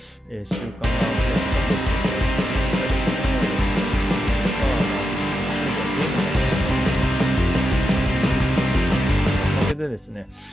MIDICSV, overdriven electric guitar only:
0, 0, Header, 1, 2, 480
1, 0, Start_track
1, 0, Key_signature, -3, "minor"
1, 0, Tempo, 344234
1, 1174, Time_signature, 4, 2, 24, 8
1, 13556, End_track
2, 0, Start_track
2, 0, Title_t, "Overdriven electric guitar"
2, 0, Program_c, 0, 29
2, 1169, Note_on_c, 0, 48, 84
2, 1184, Note_on_c, 0, 55, 94
2, 1187, Note_on_c, 0, 60, 102
2, 1187, Note_on_c, 0, 63, 91
2, 1417, Note_off_c, 0, 63, 0
2, 1422, Note_off_c, 0, 60, 0
2, 1423, Note_on_c, 0, 63, 82
2, 1428, Note_on_c, 0, 60, 82
2, 1434, Note_off_c, 0, 55, 0
2, 1436, Note_off_c, 0, 48, 0
2, 1440, Note_on_c, 0, 55, 77
2, 1442, Note_on_c, 0, 48, 73
2, 1654, Note_off_c, 0, 48, 0
2, 1659, Note_off_c, 0, 55, 0
2, 1659, Note_on_c, 0, 48, 84
2, 1662, Note_off_c, 0, 60, 0
2, 1665, Note_off_c, 0, 63, 0
2, 1665, Note_on_c, 0, 55, 77
2, 1668, Note_on_c, 0, 60, 79
2, 1671, Note_on_c, 0, 63, 84
2, 1885, Note_off_c, 0, 63, 0
2, 1889, Note_off_c, 0, 60, 0
2, 1891, Note_on_c, 0, 63, 84
2, 1894, Note_on_c, 0, 60, 84
2, 1901, Note_off_c, 0, 55, 0
2, 1904, Note_off_c, 0, 48, 0
2, 1907, Note_on_c, 0, 55, 73
2, 1910, Note_on_c, 0, 48, 64
2, 2119, Note_off_c, 0, 48, 0
2, 2127, Note_off_c, 0, 60, 0
2, 2134, Note_off_c, 0, 63, 0
2, 2136, Note_on_c, 0, 48, 79
2, 2140, Note_off_c, 0, 55, 0
2, 2144, Note_on_c, 0, 60, 87
2, 2145, Note_on_c, 0, 55, 88
2, 2151, Note_on_c, 0, 63, 88
2, 2354, Note_off_c, 0, 63, 0
2, 2356, Note_off_c, 0, 60, 0
2, 2365, Note_off_c, 0, 48, 0
2, 2371, Note_on_c, 0, 63, 88
2, 2372, Note_on_c, 0, 60, 78
2, 2375, Note_off_c, 0, 55, 0
2, 2381, Note_on_c, 0, 55, 78
2, 2382, Note_on_c, 0, 48, 72
2, 2585, Note_off_c, 0, 48, 0
2, 2599, Note_off_c, 0, 60, 0
2, 2601, Note_on_c, 0, 48, 79
2, 2604, Note_off_c, 0, 55, 0
2, 2606, Note_off_c, 0, 63, 0
2, 2610, Note_on_c, 0, 55, 81
2, 2616, Note_on_c, 0, 60, 86
2, 2623, Note_on_c, 0, 63, 81
2, 2831, Note_off_c, 0, 63, 0
2, 2833, Note_off_c, 0, 60, 0
2, 2846, Note_off_c, 0, 48, 0
2, 2848, Note_on_c, 0, 63, 84
2, 2850, Note_on_c, 0, 60, 76
2, 2857, Note_off_c, 0, 55, 0
2, 2862, Note_on_c, 0, 55, 74
2, 2863, Note_on_c, 0, 48, 66
2, 3056, Note_off_c, 0, 48, 0
2, 3063, Note_off_c, 0, 60, 0
2, 3073, Note_off_c, 0, 63, 0
2, 3073, Note_on_c, 0, 48, 88
2, 3075, Note_off_c, 0, 55, 0
2, 3080, Note_on_c, 0, 60, 104
2, 3081, Note_on_c, 0, 55, 83
2, 3089, Note_on_c, 0, 63, 100
2, 3312, Note_off_c, 0, 63, 0
2, 3316, Note_off_c, 0, 60, 0
2, 3325, Note_off_c, 0, 48, 0
2, 3328, Note_on_c, 0, 63, 83
2, 3331, Note_off_c, 0, 55, 0
2, 3332, Note_on_c, 0, 60, 75
2, 3336, Note_on_c, 0, 55, 71
2, 3342, Note_on_c, 0, 48, 69
2, 3548, Note_off_c, 0, 48, 0
2, 3561, Note_off_c, 0, 63, 0
2, 3564, Note_off_c, 0, 60, 0
2, 3565, Note_on_c, 0, 48, 80
2, 3569, Note_off_c, 0, 55, 0
2, 3575, Note_on_c, 0, 55, 80
2, 3578, Note_on_c, 0, 63, 97
2, 3580, Note_on_c, 0, 60, 88
2, 3780, Note_off_c, 0, 63, 0
2, 3783, Note_off_c, 0, 60, 0
2, 3793, Note_off_c, 0, 48, 0
2, 3796, Note_on_c, 0, 63, 83
2, 3800, Note_on_c, 0, 60, 86
2, 3803, Note_off_c, 0, 55, 0
2, 3809, Note_on_c, 0, 48, 70
2, 3809, Note_on_c, 0, 55, 74
2, 4033, Note_off_c, 0, 48, 0
2, 4048, Note_off_c, 0, 60, 0
2, 4050, Note_on_c, 0, 48, 90
2, 4052, Note_off_c, 0, 63, 0
2, 4055, Note_off_c, 0, 55, 0
2, 4060, Note_on_c, 0, 55, 87
2, 4065, Note_on_c, 0, 60, 85
2, 4069, Note_on_c, 0, 63, 93
2, 4280, Note_off_c, 0, 63, 0
2, 4282, Note_off_c, 0, 60, 0
2, 4297, Note_on_c, 0, 63, 85
2, 4299, Note_on_c, 0, 60, 81
2, 4301, Note_off_c, 0, 48, 0
2, 4302, Note_off_c, 0, 55, 0
2, 4307, Note_on_c, 0, 55, 80
2, 4317, Note_on_c, 0, 48, 69
2, 4514, Note_off_c, 0, 48, 0
2, 4525, Note_off_c, 0, 60, 0
2, 4527, Note_off_c, 0, 63, 0
2, 4530, Note_off_c, 0, 55, 0
2, 4530, Note_on_c, 0, 48, 86
2, 4535, Note_on_c, 0, 55, 83
2, 4542, Note_on_c, 0, 60, 87
2, 4544, Note_on_c, 0, 63, 88
2, 4743, Note_off_c, 0, 60, 0
2, 4746, Note_off_c, 0, 63, 0
2, 4760, Note_on_c, 0, 60, 71
2, 4762, Note_off_c, 0, 48, 0
2, 4763, Note_on_c, 0, 63, 75
2, 4765, Note_off_c, 0, 55, 0
2, 4770, Note_on_c, 0, 55, 72
2, 4779, Note_on_c, 0, 48, 74
2, 4993, Note_off_c, 0, 60, 0
2, 4995, Note_off_c, 0, 63, 0
2, 5003, Note_off_c, 0, 48, 0
2, 5016, Note_off_c, 0, 55, 0
2, 5020, Note_on_c, 0, 43, 86
2, 5020, Note_on_c, 0, 50, 86
2, 5021, Note_on_c, 0, 55, 91
2, 5030, Note_on_c, 0, 58, 98
2, 5035, Note_on_c, 0, 62, 99
2, 5249, Note_off_c, 0, 62, 0
2, 5250, Note_off_c, 0, 50, 0
2, 5252, Note_off_c, 0, 58, 0
2, 5254, Note_on_c, 0, 62, 80
2, 5258, Note_on_c, 0, 58, 87
2, 5259, Note_off_c, 0, 55, 0
2, 5264, Note_off_c, 0, 43, 0
2, 5265, Note_on_c, 0, 55, 78
2, 5267, Note_on_c, 0, 50, 75
2, 5270, Note_on_c, 0, 43, 64
2, 5484, Note_off_c, 0, 50, 0
2, 5486, Note_off_c, 0, 43, 0
2, 5491, Note_on_c, 0, 43, 83
2, 5498, Note_off_c, 0, 55, 0
2, 5501, Note_off_c, 0, 58, 0
2, 5501, Note_on_c, 0, 50, 82
2, 5504, Note_on_c, 0, 55, 85
2, 5505, Note_off_c, 0, 62, 0
2, 5506, Note_on_c, 0, 58, 91
2, 5511, Note_on_c, 0, 62, 90
2, 5730, Note_off_c, 0, 62, 0
2, 5733, Note_off_c, 0, 50, 0
2, 5733, Note_off_c, 0, 58, 0
2, 5736, Note_on_c, 0, 62, 95
2, 5737, Note_off_c, 0, 55, 0
2, 5739, Note_on_c, 0, 58, 89
2, 5742, Note_on_c, 0, 55, 86
2, 5746, Note_off_c, 0, 43, 0
2, 5750, Note_on_c, 0, 50, 76
2, 5751, Note_on_c, 0, 43, 71
2, 5942, Note_off_c, 0, 43, 0
2, 5955, Note_off_c, 0, 50, 0
2, 5959, Note_on_c, 0, 43, 84
2, 5966, Note_off_c, 0, 58, 0
2, 5966, Note_off_c, 0, 62, 0
2, 5967, Note_off_c, 0, 55, 0
2, 5972, Note_on_c, 0, 50, 89
2, 5973, Note_on_c, 0, 55, 83
2, 5983, Note_on_c, 0, 58, 85
2, 5983, Note_on_c, 0, 62, 96
2, 6204, Note_off_c, 0, 62, 0
2, 6213, Note_off_c, 0, 58, 0
2, 6216, Note_off_c, 0, 50, 0
2, 6221, Note_on_c, 0, 62, 85
2, 6224, Note_off_c, 0, 55, 0
2, 6226, Note_off_c, 0, 43, 0
2, 6229, Note_on_c, 0, 58, 80
2, 6230, Note_on_c, 0, 55, 79
2, 6232, Note_on_c, 0, 50, 78
2, 6243, Note_on_c, 0, 43, 71
2, 6446, Note_off_c, 0, 43, 0
2, 6452, Note_off_c, 0, 50, 0
2, 6463, Note_off_c, 0, 58, 0
2, 6463, Note_on_c, 0, 43, 83
2, 6469, Note_off_c, 0, 55, 0
2, 6469, Note_on_c, 0, 50, 79
2, 6470, Note_off_c, 0, 62, 0
2, 6474, Note_on_c, 0, 55, 84
2, 6479, Note_on_c, 0, 58, 92
2, 6487, Note_on_c, 0, 62, 97
2, 6681, Note_off_c, 0, 62, 0
2, 6688, Note_off_c, 0, 58, 0
2, 6695, Note_off_c, 0, 50, 0
2, 6696, Note_off_c, 0, 55, 0
2, 6698, Note_on_c, 0, 62, 84
2, 6702, Note_on_c, 0, 55, 74
2, 6704, Note_off_c, 0, 43, 0
2, 6705, Note_on_c, 0, 58, 87
2, 6711, Note_on_c, 0, 50, 70
2, 6721, Note_on_c, 0, 43, 69
2, 6912, Note_off_c, 0, 43, 0
2, 6918, Note_off_c, 0, 50, 0
2, 6920, Note_off_c, 0, 55, 0
2, 6927, Note_off_c, 0, 58, 0
2, 6928, Note_on_c, 0, 43, 90
2, 6931, Note_off_c, 0, 62, 0
2, 6935, Note_on_c, 0, 50, 99
2, 6936, Note_on_c, 0, 55, 95
2, 6944, Note_on_c, 0, 58, 95
2, 6948, Note_on_c, 0, 62, 101
2, 7168, Note_off_c, 0, 62, 0
2, 7175, Note_off_c, 0, 58, 0
2, 7183, Note_off_c, 0, 55, 0
2, 7185, Note_on_c, 0, 62, 79
2, 7187, Note_off_c, 0, 50, 0
2, 7190, Note_off_c, 0, 43, 0
2, 7192, Note_on_c, 0, 58, 82
2, 7199, Note_on_c, 0, 55, 78
2, 7204, Note_on_c, 0, 50, 75
2, 7206, Note_on_c, 0, 43, 70
2, 7391, Note_off_c, 0, 43, 0
2, 7398, Note_off_c, 0, 50, 0
2, 7404, Note_off_c, 0, 55, 0
2, 7407, Note_on_c, 0, 43, 79
2, 7410, Note_off_c, 0, 58, 0
2, 7413, Note_off_c, 0, 62, 0
2, 7415, Note_on_c, 0, 50, 81
2, 7421, Note_on_c, 0, 55, 87
2, 7427, Note_on_c, 0, 58, 89
2, 7429, Note_on_c, 0, 62, 80
2, 7643, Note_off_c, 0, 62, 0
2, 7649, Note_off_c, 0, 58, 0
2, 7658, Note_off_c, 0, 50, 0
2, 7659, Note_off_c, 0, 55, 0
2, 7660, Note_on_c, 0, 62, 84
2, 7664, Note_off_c, 0, 43, 0
2, 7666, Note_on_c, 0, 58, 84
2, 7675, Note_on_c, 0, 50, 78
2, 7676, Note_on_c, 0, 55, 80
2, 7681, Note_on_c, 0, 43, 71
2, 7890, Note_off_c, 0, 43, 0
2, 7901, Note_off_c, 0, 50, 0
2, 7904, Note_off_c, 0, 55, 0
2, 7904, Note_off_c, 0, 58, 0
2, 7907, Note_on_c, 0, 43, 85
2, 7914, Note_off_c, 0, 62, 0
2, 7918, Note_on_c, 0, 50, 84
2, 7921, Note_on_c, 0, 55, 84
2, 7921, Note_on_c, 0, 58, 90
2, 7931, Note_on_c, 0, 62, 100
2, 8116, Note_off_c, 0, 62, 0
2, 8121, Note_off_c, 0, 58, 0
2, 8130, Note_off_c, 0, 50, 0
2, 8131, Note_off_c, 0, 55, 0
2, 8132, Note_on_c, 0, 62, 82
2, 8138, Note_on_c, 0, 58, 82
2, 8140, Note_off_c, 0, 43, 0
2, 8147, Note_on_c, 0, 50, 73
2, 8148, Note_on_c, 0, 55, 79
2, 8157, Note_on_c, 0, 43, 70
2, 8355, Note_off_c, 0, 43, 0
2, 8362, Note_off_c, 0, 50, 0
2, 8368, Note_off_c, 0, 58, 0
2, 8371, Note_off_c, 0, 55, 0
2, 8372, Note_on_c, 0, 43, 78
2, 8374, Note_off_c, 0, 62, 0
2, 8379, Note_on_c, 0, 50, 78
2, 8385, Note_on_c, 0, 58, 82
2, 8387, Note_on_c, 0, 55, 81
2, 8391, Note_on_c, 0, 62, 84
2, 8598, Note_off_c, 0, 62, 0
2, 8600, Note_off_c, 0, 58, 0
2, 8608, Note_off_c, 0, 55, 0
2, 8615, Note_off_c, 0, 50, 0
2, 8615, Note_on_c, 0, 62, 82
2, 8617, Note_on_c, 0, 58, 77
2, 8624, Note_off_c, 0, 43, 0
2, 8624, Note_on_c, 0, 55, 77
2, 8632, Note_on_c, 0, 50, 69
2, 8641, Note_on_c, 0, 43, 62
2, 8840, Note_off_c, 0, 62, 0
2, 8841, Note_off_c, 0, 58, 0
2, 8845, Note_off_c, 0, 55, 0
2, 8849, Note_off_c, 0, 50, 0
2, 8853, Note_off_c, 0, 43, 0
2, 8863, Note_on_c, 0, 48, 92
2, 8868, Note_on_c, 0, 55, 85
2, 8870, Note_on_c, 0, 60, 98
2, 8881, Note_on_c, 0, 63, 98
2, 9099, Note_off_c, 0, 63, 0
2, 9104, Note_on_c, 0, 63, 87
2, 9106, Note_off_c, 0, 55, 0
2, 9107, Note_off_c, 0, 60, 0
2, 9111, Note_on_c, 0, 55, 81
2, 9113, Note_on_c, 0, 60, 77
2, 9118, Note_off_c, 0, 48, 0
2, 9123, Note_on_c, 0, 48, 69
2, 9345, Note_off_c, 0, 48, 0
2, 9349, Note_off_c, 0, 55, 0
2, 9350, Note_on_c, 0, 48, 80
2, 9355, Note_off_c, 0, 60, 0
2, 9355, Note_on_c, 0, 55, 80
2, 9357, Note_off_c, 0, 63, 0
2, 9361, Note_on_c, 0, 60, 97
2, 9362, Note_on_c, 0, 63, 83
2, 9578, Note_off_c, 0, 60, 0
2, 9582, Note_off_c, 0, 63, 0
2, 9583, Note_on_c, 0, 60, 80
2, 9588, Note_on_c, 0, 63, 91
2, 9589, Note_off_c, 0, 55, 0
2, 9593, Note_off_c, 0, 48, 0
2, 9595, Note_on_c, 0, 55, 81
2, 9598, Note_on_c, 0, 48, 76
2, 9801, Note_off_c, 0, 48, 0
2, 9811, Note_off_c, 0, 60, 0
2, 9818, Note_on_c, 0, 48, 82
2, 9819, Note_off_c, 0, 55, 0
2, 9821, Note_off_c, 0, 63, 0
2, 9825, Note_on_c, 0, 55, 84
2, 9828, Note_on_c, 0, 60, 87
2, 9837, Note_on_c, 0, 63, 98
2, 10030, Note_off_c, 0, 63, 0
2, 10040, Note_off_c, 0, 60, 0
2, 10046, Note_on_c, 0, 63, 88
2, 10051, Note_off_c, 0, 48, 0
2, 10056, Note_off_c, 0, 55, 0
2, 10057, Note_on_c, 0, 60, 84
2, 10062, Note_on_c, 0, 55, 76
2, 10068, Note_on_c, 0, 48, 81
2, 10265, Note_off_c, 0, 48, 0
2, 10277, Note_off_c, 0, 60, 0
2, 10282, Note_on_c, 0, 48, 80
2, 10283, Note_off_c, 0, 63, 0
2, 10286, Note_off_c, 0, 55, 0
2, 10292, Note_on_c, 0, 55, 86
2, 10293, Note_on_c, 0, 60, 88
2, 10300, Note_on_c, 0, 63, 94
2, 10493, Note_off_c, 0, 63, 0
2, 10510, Note_on_c, 0, 63, 81
2, 10512, Note_off_c, 0, 60, 0
2, 10517, Note_off_c, 0, 48, 0
2, 10519, Note_off_c, 0, 55, 0
2, 10525, Note_on_c, 0, 55, 75
2, 10528, Note_on_c, 0, 60, 73
2, 10534, Note_on_c, 0, 48, 71
2, 10729, Note_off_c, 0, 48, 0
2, 10741, Note_off_c, 0, 60, 0
2, 10743, Note_off_c, 0, 55, 0
2, 10746, Note_on_c, 0, 48, 94
2, 10748, Note_off_c, 0, 63, 0
2, 10748, Note_on_c, 0, 55, 97
2, 10758, Note_on_c, 0, 60, 107
2, 10765, Note_on_c, 0, 63, 108
2, 10968, Note_off_c, 0, 63, 0
2, 10974, Note_off_c, 0, 60, 0
2, 10985, Note_on_c, 0, 63, 83
2, 10987, Note_off_c, 0, 48, 0
2, 10990, Note_off_c, 0, 55, 0
2, 10991, Note_on_c, 0, 60, 80
2, 10996, Note_on_c, 0, 55, 77
2, 11004, Note_on_c, 0, 48, 74
2, 11221, Note_off_c, 0, 48, 0
2, 11227, Note_off_c, 0, 60, 0
2, 11233, Note_off_c, 0, 55, 0
2, 11234, Note_off_c, 0, 63, 0
2, 11238, Note_on_c, 0, 48, 86
2, 11238, Note_on_c, 0, 55, 85
2, 11244, Note_on_c, 0, 60, 92
2, 11251, Note_on_c, 0, 63, 90
2, 11453, Note_off_c, 0, 63, 0
2, 11460, Note_off_c, 0, 60, 0
2, 11470, Note_on_c, 0, 63, 90
2, 11473, Note_off_c, 0, 48, 0
2, 11476, Note_on_c, 0, 60, 79
2, 11478, Note_off_c, 0, 55, 0
2, 11483, Note_on_c, 0, 55, 74
2, 11489, Note_on_c, 0, 48, 71
2, 11687, Note_off_c, 0, 48, 0
2, 11699, Note_off_c, 0, 60, 0
2, 11703, Note_off_c, 0, 55, 0
2, 11704, Note_off_c, 0, 63, 0
2, 11704, Note_on_c, 0, 48, 89
2, 11709, Note_on_c, 0, 55, 100
2, 11715, Note_on_c, 0, 60, 90
2, 11721, Note_on_c, 0, 63, 91
2, 11928, Note_off_c, 0, 63, 0
2, 11936, Note_off_c, 0, 60, 0
2, 11945, Note_off_c, 0, 48, 0
2, 11945, Note_on_c, 0, 63, 94
2, 11953, Note_on_c, 0, 60, 84
2, 11956, Note_off_c, 0, 55, 0
2, 11961, Note_on_c, 0, 48, 74
2, 11962, Note_on_c, 0, 55, 78
2, 12174, Note_off_c, 0, 48, 0
2, 12182, Note_off_c, 0, 60, 0
2, 12187, Note_off_c, 0, 55, 0
2, 12191, Note_off_c, 0, 63, 0
2, 12191, Note_on_c, 0, 48, 90
2, 12193, Note_on_c, 0, 55, 95
2, 12198, Note_on_c, 0, 60, 83
2, 12207, Note_on_c, 0, 63, 95
2, 12421, Note_off_c, 0, 60, 0
2, 12425, Note_off_c, 0, 63, 0
2, 12436, Note_off_c, 0, 48, 0
2, 12438, Note_on_c, 0, 60, 80
2, 12441, Note_on_c, 0, 63, 89
2, 12445, Note_off_c, 0, 55, 0
2, 12450, Note_on_c, 0, 55, 81
2, 12453, Note_on_c, 0, 48, 73
2, 12670, Note_off_c, 0, 60, 0
2, 12672, Note_off_c, 0, 63, 0
2, 12674, Note_on_c, 0, 43, 89
2, 12678, Note_off_c, 0, 48, 0
2, 12679, Note_off_c, 0, 55, 0
2, 12684, Note_on_c, 0, 50, 90
2, 12684, Note_on_c, 0, 55, 103
2, 12695, Note_on_c, 0, 58, 96
2, 12698, Note_on_c, 0, 62, 105
2, 12916, Note_off_c, 0, 62, 0
2, 12920, Note_off_c, 0, 50, 0
2, 12922, Note_on_c, 0, 62, 89
2, 12926, Note_off_c, 0, 58, 0
2, 12931, Note_off_c, 0, 55, 0
2, 12932, Note_on_c, 0, 58, 85
2, 12935, Note_off_c, 0, 43, 0
2, 12936, Note_on_c, 0, 50, 69
2, 12937, Note_on_c, 0, 55, 83
2, 12941, Note_on_c, 0, 43, 74
2, 13158, Note_off_c, 0, 50, 0
2, 13165, Note_off_c, 0, 43, 0
2, 13170, Note_on_c, 0, 43, 93
2, 13175, Note_on_c, 0, 50, 87
2, 13178, Note_off_c, 0, 55, 0
2, 13180, Note_off_c, 0, 58, 0
2, 13182, Note_off_c, 0, 62, 0
2, 13183, Note_on_c, 0, 55, 94
2, 13186, Note_on_c, 0, 58, 98
2, 13188, Note_on_c, 0, 62, 99
2, 13401, Note_off_c, 0, 62, 0
2, 13405, Note_off_c, 0, 50, 0
2, 13406, Note_on_c, 0, 62, 87
2, 13407, Note_off_c, 0, 58, 0
2, 13412, Note_off_c, 0, 55, 0
2, 13413, Note_on_c, 0, 58, 81
2, 13418, Note_on_c, 0, 55, 85
2, 13422, Note_on_c, 0, 50, 76
2, 13424, Note_off_c, 0, 43, 0
2, 13430, Note_on_c, 0, 43, 71
2, 13556, Note_off_c, 0, 43, 0
2, 13556, Note_off_c, 0, 50, 0
2, 13556, Note_off_c, 0, 55, 0
2, 13556, Note_off_c, 0, 58, 0
2, 13556, Note_off_c, 0, 62, 0
2, 13556, End_track
0, 0, End_of_file